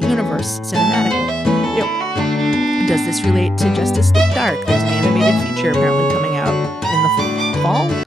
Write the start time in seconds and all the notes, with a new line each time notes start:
Already playing: E2
0.01 E3 A3 C#4 E4
0.39 A2
0.74 E3 A3 C#4 E4 A5
0.93 F#5
1.10 E2 C5
1.28 E5
1.45 E3 A3 C#4 E4 B4
1.64 C#4 E4 A4
1.81 D3 E4
2.00 F#4
2.15 D3 A3 D4 F#4
2.36 D4
2.53 B2
2.88 A2
3.24 G2
3.60 D3 G3 B3 G4
3.77 B3 G4
3.96 F#2
4.14 E5
4.31 G2 D5
4.48 B4
4.66 A2 E5
4.85 E5
5.02 E3 A3 C#4 E4 B4
5.20 E5
5.39 B2 E5
5.56 B4
5.74 C#3 C#5
6.10 D3
6.46 D3 A3 D4 F#4
6.64 D4 F#4
6.82 A2 B5
7.17 D3 A3 D4 F#4 D6
7.37 D6
7.54 D3 B4
7.72 D5
7.89 D3 A3 D4 F#4 E5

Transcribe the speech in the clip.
universe cinematically. You know, does this relate to Justice League Dark? There's an animated feature apparently coming out in the fall.